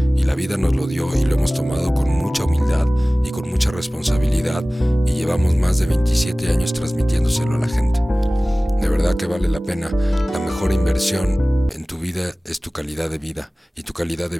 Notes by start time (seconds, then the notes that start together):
Already playing: C2 C3 C4 D4 E4 B4
0.62 B1 C3 C4 D4 E4 G4
1.14 A1 C3 C4 D4 E4 F#4 C5
1.36 D5
1.51 E5
1.72 B1
1.87 B1 D3 C4 D4 E4 B4 G5
2.09 A5
2.24 B5
2.45 D2
2.60 B1 B2 A3 C#4 F#4 B4 B5
2.67 D4
3.55 B1
4.06 A1 B2 A3 D4 F#4 D5
4.65 B1
4.79 B1 B2 A3 D4 F#4 B4
5.38 D2
5.53 A1
5.89 A#1 A#2 A#3 D4 G4 C5
6.47 A1 A#2 A#3 D4 G4 C5
6.99 A#1 A#2 A#3 D4 G4 C5
7.36 A#2 A#5
7.73 A#1 A5
7.94 F5
8.09 G#1 G#3 D#4 F4 A#4 C5 G#5
8.30 G1 G5
8.46 F1 F5
8.67 F#1
8.82 G1 G3 D4 E4 A4 B4
9.40 F#1
9.91 G1 G3 D4 E4 A4 D5
10.13 E4 A4
10.28 F#4 B4
10.49 B1 A4 D5
10.65 B1 G3 D4 E4 A4 A#4
10.73 B4
11.23 G1
11.38 C2 C3 C4 D4 E4 B4